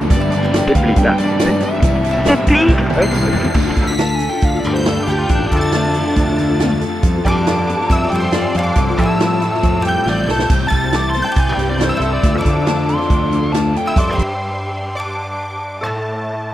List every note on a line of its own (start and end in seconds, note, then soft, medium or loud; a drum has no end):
0.00 0.12 D2 medium
0.00 0.12 F4 soft
0.00 0.11 A4 medium
0.00 tambourine soft
0.05 0.49 G2 medium
0.05 0.50 D3 medium
0.05 0.31 G3 medium
0.05 0.30 B3 loud
0.05 0.12 D4 soft
0.09 0.59 G1 loud
0.09 0.29 D4 loud
0.09 0.29 G4 loud
0.09 0.33 D5 loud
0.09 kick loud
0.09 closed hi-hat loud
0.09 tambourine medium
0.15 0.34 G3 medium
0.15 0.34 D4 medium
0.15 0.34 G4 medium
0.15 0.34 B4 loud
0.29 0.51 G3 medium
0.29 0.51 B3 medium
0.29 0.52 D4 medium
0.29 0.53 G4 medium
0.29 closed hi-hat medium
0.29 tambourine medium
0.34 0.44 G3 medium
0.34 0.44 D4 medium
0.34 0.45 G4 medium
0.34 0.44 B4 medium
0.34 0.75 D5 medium
0.45 0.56 D4 soft
0.45 0.55 G4 medium
0.45 0.54 B4 soft
0.45 tambourine soft
0.51 0.95 G2 medium
0.51 0.95 D3 loud
0.51 0.76 G3 loud
0.51 0.74 B3 loud
0.51 0.73 D4 loud
0.51 0.74 G4 loud
0.51 snare loud
0.51 closed hi-hat medium
0.56 0.65 G3 medium
0.56 0.66 D4 medium
0.56 0.66 G4 medium
0.56 0.66 B4 medium
0.56 tambourine loud
0.69 0.89 D4 soft
0.69 0.88 G4 soft
0.69 0.87 B4 medium
0.74 0.91 D2 medium
0.74 1.19 G3 medium
0.74 1.18 B3 medium
0.74 1.18 D4 medium
0.74 1.17 G4 medium
0.74 0.95 F5 loud
0.74 kick medium
0.74 closed hi-hat medium
0.74 tambourine soft
0.88 1.10 G4 soft
0.88 1.09 B4 medium
0.88 tambourine soft
0.92 1.10 D4 soft
0.92 closed hi-hat loud
0.96 1.62 G2 loud
0.96 1.20 G5 loud
0.96 kick loud
0.96 tambourine soft
1.11 1.20 D4 soft
1.11 1.21 G4 soft
1.11 1.20 B4 medium
1.18 1.37 G3 medium
1.18 1.30 G3 medium
1.18 1.38 B3 medium
1.18 1.39 D4 medium
1.18 1.30 D4 medium
1.18 1.39 G4 medium
1.18 1.31 G4 medium
1.18 1.63 D5 medium
1.18 closed hi-hat medium
1.18 tambourine medium
1.23 1.30 B4 medium
1.30 1.40 D4 soft
1.30 1.41 G4 soft
1.30 1.41 B4 medium
1.30 tambourine soft
1.38 1.81 G3 medium
1.38 1.59 G3 medium
1.38 1.81 B3 medium
1.38 1.82 D4 medium
1.38 1.60 D4 loud
1.38 1.82 G4 medium
1.38 1.61 G4 medium
1.38 1.61 B4 loud
1.38 snare loud
1.38 closed hi-hat medium
1.38 tambourine loud
1.60 1.71 G3 medium
1.60 1.72 D4 medium
1.60 1.71 G4 medium
1.60 1.71 B4 medium
1.60 2.45 E5 medium
1.60 closed hi-hat medium
1.60 tambourine medium
1.72 1.84 D4 soft
1.72 1.83 G4 soft
1.72 1.83 B4 soft
1.72 tambourine soft
1.82 2.32 C2 medium
1.82 2.25 C3 loud
1.82 2.04 C3 medium
1.82 2.26 E3 loud
1.82 2.05 E3 medium
1.82 2.05 G3 loud
1.82 2.02 G3 medium
1.82 2.03 C4 medium
1.82 2.03 E4 medium
1.82 2.04 E4 loud
1.82 2.03 G4 loud
1.82 2.05 C5 medium
1.82 kick loud
1.82 closed hi-hat loud
1.82 tambourine medium
2.03 2.14 G3 medium
2.03 2.27 G3 medium
2.03 2.15 C4 medium
2.03 2.14 E4 medium
2.03 2.26 E4 medium
2.03 2.28 G4 medium
2.03 2.13 C5 medium
2.03 closed hi-hat medium
2.03 tambourine medium
2.14 2.24 G3 soft
2.14 2.23 C4 medium
2.14 2.24 E4 medium
2.14 2.25 C5 medium
2.14 tambourine soft
2.23 2.35 C3 medium
2.23 2.70 C3 loud
2.23 2.36 E3 medium
2.23 2.36 G3 loud
2.23 2.35 C4 loud
2.23 2.34 E4 medium
2.23 2.33 C5 loud
2.23 snare loud
2.23 closed hi-hat medium
2.23 tambourine medium
2.27 2.70 E3 medium
2.27 2.48 G3 loud
2.27 2.48 E4 loud
2.27 2.46 G4 loud
2.34 2.58 G3 soft
2.34 2.57 C4 soft
2.34 2.56 E4 medium
2.34 2.55 C5 medium
2.34 tambourine soft
2.47 2.56 G2 medium
2.47 2.91 G3 medium
2.47 2.90 E4 medium
2.47 2.89 G4 medium
2.47 kick medium
2.47 closed hi-hat medium
2.47 tambourine soft
2.56 2.80 G3 medium
2.56 2.79 C4 medium
2.56 2.78 E4 medium
2.56 2.77 C5 medium
2.56 snare soft
2.61 tambourine soft
2.68 3.35 C2 medium
2.68 kick loud
2.68 snare medium
2.68 tambourine soft
2.78 2.88 G3 medium
2.78 2.89 C4 soft
2.78 2.90 E4 medium
2.78 2.90 C5 medium
2.83 tambourine soft
2.89 3.01 G3 medium
2.89 3.12 G3 medium
2.89 3.02 C4 medium
2.89 3.13 E4 medium
2.89 3.00 E4 medium
2.89 3.14 G4 medium
2.89 2.99 C5 medium
2.89 high tom medium
2.89 tambourine medium
3.00 3.10 G3 soft
3.00 3.10 C4 medium
3.00 3.11 E4 soft
3.00 3.11 C5 medium
3.00 tambourine soft
3.11 3.33 C3 medium
3.11 3.34 E3 loud
3.11 3.55 E3 medium
3.11 3.33 G3 medium
3.11 3.55 G3 medium
3.11 3.33 C4 medium
3.11 3.34 E4 loud
3.11 3.56 E4 medium
3.11 3.34 C5 loud
3.11 mid tom medium
3.11 tambourine loud
3.15 3.56 G4 medium
3.22 mid tom medium
3.22 tambourine soft
3.33 3.45 G3 medium
3.33 3.45 C4 medium
3.33 3.44 E4 medium
3.33 3.43 C5 medium
3.33 floor tom medium
3.33 tambourine medium
3.44 3.54 G3 soft
3.44 3.55 C4 soft
3.44 3.55 E4 medium
3.44 3.55 C5 medium
3.44 floor tom medium
3.44 tambourine soft
3.54 3.72 D2 medium
3.54 3.66 D3 medium
3.54 3.76 D3 medium
3.54 3.66 A3 medium
3.54 3.66 D4 medium
3.54 3.64 F4 medium
3.54 3.63 A4 medium
3.54 kick loud
3.54 crash medium
3.64 3.89 D4 medium
3.64 3.88 F4 medium
3.64 3.86 A4 medium
3.76 4.27 D2 medium
3.76 4.64 D3 medium
3.76 kick medium
3.76 closed hi-hat medium
3.87 3.97 D4 soft
3.87 3.98 F4 soft
3.87 3.97 A4 medium
3.97 4.20 D3 medium
3.97 4.18 A3 medium
3.97 4.19 D4 medium
3.97 4.19 F4 medium
3.97 4.86 F4 medium
3.97 4.21 A4 medium
3.97 4.15 A5 medium
3.97 snare loud
3.97 closed hi-hat medium
4.15 4.31 A3 medium
4.15 4.29 G#5 medium
4.20 4.32 D4 medium
4.20 4.31 F4 medium
4.20 5.07 A4 medium
4.20 4.29 A4 medium
4.20 closed hi-hat medium
4.30 4.53 D4 soft
4.30 4.53 F4 soft
4.30 4.51 A4 medium
4.30 4.43 G5 medium
4.42 4.59 D2 medium
4.42 5.52 D4 medium
4.42 4.60 F5 medium
4.42 kick loud
4.42 closed hi-hat medium
4.52 4.61 D4 soft
4.52 4.63 F4 soft
4.52 4.64 A4 medium
4.60 4.97 D2 medium
4.60 4.75 A3 medium
4.60 4.75 D4 medium
4.60 4.73 D5 medium
4.64 5.27 D3 medium
4.64 4.74 F4 medium
4.64 4.73 A4 medium
4.64 closed hi-hat medium
4.74 4.85 D4 soft
4.74 4.86 F4 soft
4.74 4.86 A4 soft
4.74 4.87 C5 medium
4.86 5.08 D3 medium
4.86 5.05 A3 medium
4.86 5.06 D4 medium
4.86 5.72 F4 medium
4.86 5.06 F4 medium
4.86 5.07 A4 medium
4.86 5.03 A4 medium
4.86 snare loud
4.86 closed hi-hat medium
5.03 5.27 A3 medium
5.03 5.28 D4 medium
5.03 5.18 G4 medium
5.07 5.24 D2 medium
5.07 5.28 F4 soft
5.07 5.95 A4 medium
5.07 5.29 A4 medium
5.07 closed hi-hat medium
5.18 5.30 F4 medium
5.28 5.47 A1 medium
5.28 5.40 D3 medium
5.28 5.50 D3 medium
5.28 5.40 A3 medium
5.28 5.40 D4 medium
5.28 5.44 D4 medium
5.28 5.38 F4 medium
5.28 5.38 A4 medium
5.28 kick loud
5.28 closed hi-hat medium
5.39 5.63 D4 soft
5.39 5.62 F4 soft
5.39 5.60 A4 medium
5.47 6.37 D3 medium
5.47 6.72 D4 medium
5.47 kick medium
5.47 closed hi-hat medium
5.52 6.01 D3 medium
5.61 5.73 D4 soft
5.61 5.73 F4 soft
5.61 5.73 A4 soft
5.72 5.84 D3 medium
5.72 5.84 A3 medium
5.72 5.85 D4 medium
5.72 6.59 F4 medium
5.72 5.85 F4 medium
5.72 5.84 A4 medium
5.72 snare loud
5.72 closed hi-hat medium
5.85 5.97 D4 soft
5.85 5.96 F4 soft
5.85 5.96 A4 soft
5.94 6.07 A3 medium
5.94 6.07 D4 medium
5.94 6.08 F4 medium
5.94 6.81 A4 medium
5.94 closed hi-hat medium
5.99 6.06 A4 medium
6.07 6.30 D4 medium
6.07 6.29 F4 soft
6.07 6.27 A4 medium
6.16 6.82 D2 medium
6.16 7.03 D4 medium
6.16 kick medium
6.16 closed hi-hat medium
6.28 6.38 D4 soft
6.28 6.40 F4 medium
6.28 6.39 A4 medium
6.38 7.04 D3 medium
6.38 6.49 A3 medium
6.38 6.50 D4 medium
6.38 6.50 F4 medium
6.38 6.48 A4 medium
6.38 snare soft
6.38 closed hi-hat medium
6.49 6.61 D4 soft
6.49 6.61 F4 soft
6.49 6.60 A4 medium
6.59 6.83 D3 medium
6.59 6.81 A3 medium
6.59 6.82 D4 loud
6.59 7.28 F4 medium
6.59 6.83 F4 loud
6.59 snare loud
6.59 closed hi-hat medium
6.63 6.84 A4 loud
6.81 7.04 A3 medium
6.81 7.04 D4 medium
6.81 7.05 F4 medium
6.81 7.28 A4 medium
6.81 closed hi-hat medium
6.86 7.05 A4 medium
7.03 7.20 F2 medium
7.03 8.12 F3 medium
7.03 7.15 F3 medium
7.03 7.15 G3 medium
7.03 7.16 C4 medium
7.03 7.16 F4 medium
7.03 7.15 A4 medium
7.03 kick loud
7.03 closed hi-hat medium
7.16 7.38 C4 soft
7.16 7.37 F4 soft
7.16 7.36 A4 medium
7.25 7.75 F2 medium
7.25 8.10 G3 medium
7.25 8.09 A5 loud
7.25 kick medium
7.25 closed hi-hat medium
7.37 7.49 C4 soft
7.37 7.49 F4 soft
7.37 7.47 A4 medium
7.45 7.69 F3 medium
7.45 8.32 F4 medium
7.45 snare loud
7.45 closed hi-hat medium
7.49 7.68 G3 medium
7.49 7.68 C4 medium
7.49 7.70 F4 medium
7.49 7.70 A4 loud
7.67 7.80 G3 medium
7.67 7.80 C4 medium
7.67 7.80 F4 medium
7.67 8.54 A4 medium
7.67 closed hi-hat medium
7.71 7.78 A4 medium
7.80 8.03 C4 medium
7.80 8.02 F4 soft
7.80 8.01 A4 medium
7.80 snare soft
7.89 8.07 F2 medium
7.89 9.61 C4 medium
7.89 kick medium
7.89 closed hi-hat medium
8.02 8.12 C4 soft
8.02 8.13 F4 soft
8.02 8.12 A4 medium
8.10 8.45 F2 medium
8.10 8.98 G3 medium
8.10 8.23 G3 medium
8.10 8.24 C4 medium
8.10 8.32 G5 medium
8.10 closed hi-hat medium
8.15 8.24 F4 medium
8.15 8.23 A4 medium
8.24 8.35 C4 soft
8.24 8.35 F4 soft
8.24 8.34 A4 soft
8.32 8.56 F3 medium
8.32 8.55 G3 medium
8.32 8.57 C4 medium
8.32 9.19 F4 medium
8.32 8.57 F4 medium
8.32 8.57 A4 medium
8.32 8.54 D5 medium
8.32 snare loud
8.32 closed hi-hat medium
8.54 8.72 F2 medium
8.54 8.75 G3 medium
8.54 8.76 C4 medium
8.54 9.40 A4 medium
8.54 8.77 F5 medium
8.54 closed hi-hat medium
8.59 8.76 F4 medium
8.59 8.77 A4 medium
8.75 8.93 C2 medium
8.75 8.87 F3 medium
8.75 9.85 F3 medium
8.75 8.88 G3 medium
8.75 8.88 C4 medium
8.75 8.88 F4 medium
8.75 8.87 A4 medium
8.75 kick loud
8.75 closed hi-hat loud
8.88 9.08 C4 soft
8.88 9.08 F4 medium
8.88 9.06 A4 medium
8.98 9.48 F3 medium
8.98 9.82 G3 medium
8.98 9.84 A5 loud
8.98 kick medium
8.98 closed hi-hat medium
9.07 9.19 C4 soft
9.07 9.20 F4 soft
9.07 9.19 A4 soft
9.19 9.41 F3 medium
9.19 9.41 G3 medium
9.19 9.42 C4 medium
9.19 10.06 F4 medium
9.19 9.42 F4 medium
9.19 9.43 A4 medium
9.19 snare loud
9.19 closed hi-hat medium
9.41 9.53 G3 medium
9.41 9.53 C4 medium
9.41 9.52 F4 medium
9.41 10.25 A4 medium
9.41 closed hi-hat medium
9.45 9.51 A4 medium
9.52 9.76 C4 soft
9.52 9.74 F4 medium
9.52 9.74 A4 medium
9.52 snare soft
9.62 9.96 F2 medium
9.62 10.49 C4 medium
9.62 kick loud
9.62 closed hi-hat medium
9.75 9.85 C4 soft
9.75 9.86 F4 soft
9.75 9.85 A4 medium
9.83 10.49 G3 medium
9.83 9.96 G3 medium
9.83 9.96 C4 medium
9.83 closed hi-hat medium
9.87 9.95 F4 medium
9.87 9.93 A4 medium
9.87 10.07 G5 medium
9.94 10.06 C4 soft
9.94 10.07 F4 soft
9.94 10.06 A4 soft
10.06 10.26 A1 medium
10.06 10.28 F3 medium
10.06 10.26 G3 medium
10.06 10.27 C4 medium
10.06 10.50 F4 medium
10.06 10.28 F4 medium
10.06 10.28 A4 medium
10.06 10.29 D5 medium
10.06 snare medium
10.27 10.47 B1 medium
10.27 10.49 G3 soft
10.27 10.49 C4 medium
10.27 10.51 F4 medium
10.27 10.49 A4 medium
10.27 10.51 A4 medium
10.27 snare medium
10.31 10.51 A5 medium
10.39 snare medium
10.49 10.66 C2 medium
10.49 10.60 C3 medium
10.49 11.58 C3 medium
10.49 10.61 E3 medium
10.49 10.61 G3 medium
10.49 10.61 C4 medium
10.49 10.60 E4 medium
10.49 10.60 C5 medium
10.49 kick loud
10.49 closed hi-hat medium
10.49 crash medium
10.61 10.84 G3 medium
10.61 10.84 C4 medium
10.61 10.83 E4 medium
10.61 10.83 C5 medium
10.70 11.21 C2 medium
10.70 11.55 G3 medium
10.70 kick medium
10.70 closed hi-hat medium
10.84 10.94 G3 soft
10.84 10.93 C4 soft
10.84 10.94 E4 soft
10.84 10.94 C5 medium
10.92 11.15 C3 medium
10.92 11.16 E3 medium
10.92 11.14 G3 medium
10.92 11.16 C4 medium
10.92 11.78 E4 medium
10.92 11.16 E4 medium
10.92 11.16 C5 medium
10.92 11.09 D6 medium
10.92 snare loud
10.92 closed hi-hat medium
11.10 11.25 C6 medium
11.14 11.26 G3 medium
11.14 11.27 C4 medium
11.14 11.27 E4 medium
11.14 11.98 C5 medium
11.14 11.25 C5 medium
11.14 closed hi-hat medium
11.25 11.47 E4 medium
11.25 11.46 C5 soft
11.25 11.37 A5 medium
11.29 11.49 G3 soft
11.29 11.48 C4 medium
11.36 11.53 C2 medium
11.36 12.23 C4 medium
11.36 11.54 G#5 loud
11.36 kick loud
11.36 closed hi-hat medium
11.47 11.56 G3 soft
11.47 11.57 C4 soft
11.47 11.58 E4 soft
11.47 11.58 C5 medium
11.54 11.90 C2 medium
11.54 12.20 G3 medium
11.54 11.69 G3 medium
11.54 11.67 G5 medium
11.59 11.69 C4 medium
11.59 11.69 E4 medium
11.59 11.68 C5 medium
11.59 snare soft
11.59 closed hi-hat medium
11.69 11.77 G3 soft
11.69 11.78 C4 soft
11.69 11.79 E4 soft
11.69 11.78 C5 soft
11.69 11.84 D5 medium
11.78 12.01 C3 medium
11.78 12.01 E3 medium
11.78 11.99 G3 medium
11.78 12.00 C4 medium
11.78 12.23 E4 medium
11.78 12.01 E4 medium
11.78 12.01 C5 medium
11.78 snare loud
11.78 closed hi-hat loud
11.84 11.98 C5 medium
11.98 12.17 C2 medium
11.98 12.22 G3 medium
11.98 12.23 C4 medium
11.98 12.10 A4 medium
11.98 12.22 C5 medium
11.98 closed hi-hat medium
12.02 12.24 E4 medium
12.02 12.24 C5 medium
12.13 12.32 D5 medium
12.21 12.40 D2 medium
12.21 12.42 D3 medium
12.21 12.34 D3 medium
12.21 12.34 A3 medium
12.21 12.34 D4 medium
12.21 12.33 F4 medium
12.21 12.32 A4 medium
12.21 kick loud
12.21 closed hi-hat loud
12.34 12.56 D4 soft
12.34 12.55 F4 medium
12.34 12.55 A4 medium
12.43 13.29 D3 medium
12.43 12.94 D3 medium
12.43 kick medium
12.43 closed hi-hat medium
12.56 12.66 D4 soft
12.56 12.66 F4 soft
12.56 12.66 A4 medium
12.63 12.88 D3 medium
12.63 12.87 A3 medium
12.63 12.88 D4 medium
12.63 13.50 F4 medium
12.63 snare loud
12.63 closed hi-hat medium
12.68 12.89 F4 medium
12.68 12.89 A4 medium
12.68 12.88 A5 medium
12.86 12.99 A3 medium
12.86 12.99 D4 medium
12.86 13.00 F4 medium
12.86 13.73 A4 medium
12.86 closed hi-hat medium
12.90 12.97 A4 medium
12.90 13.52 C6 loud
12.98 13.21 D4 soft
12.98 13.20 F4 soft
12.98 13.19 A4 medium
12.98 snare soft
13.08 13.75 D2 medium
13.08 13.95 D4 medium
13.08 kick loud
13.08 closed hi-hat medium
13.20 13.30 D4 soft
13.20 13.31 F4 soft
13.20 13.31 A4 medium
13.30 13.95 D3 medium
13.30 13.42 A3 medium
13.30 13.42 D4 medium
13.30 13.42 F4 medium
13.30 13.41 A4 medium
13.30 closed hi-hat medium
13.42 13.53 D4 soft
13.42 13.53 F4 soft
13.42 13.53 A4 soft
13.51 13.74 D3 medium
13.51 13.73 A3 medium
13.51 13.74 D4 medium
13.51 13.95 F4 medium
13.51 13.74 F4 medium
13.51 13.75 A4 loud
13.51 13.74 A5 medium
13.51 snare loud
13.51 closed hi-hat medium
13.73 13.96 A3 medium
13.73 13.96 D4 medium
13.73 13.96 F4 medium
13.73 14.20 A4 medium
13.73 13.97 A4 medium
13.73 closed hi-hat medium
13.77 13.97 G5 medium
13.95 14.13 F2 loud
13.95 14.23 F3 medium
13.95 14.07 F3 medium
13.95 14.07 G3 medium
13.95 14.08 C4 medium
13.95 14.07 G4 medium
13.95 14.05 A4 medium
13.95 14.18 C6 loud
13.95 kick loud
13.95 closed hi-hat medium
14.06 14.23 C4 soft
14.06 14.23 G4 medium
14.06 14.23 A4 medium
14.17 14.23 F2 medium
14.17 14.23 G3 medium
14.17 kick medium
14.17 closed hi-hat medium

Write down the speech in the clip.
Des plis, là. Hein Des plis Ouais, des plis.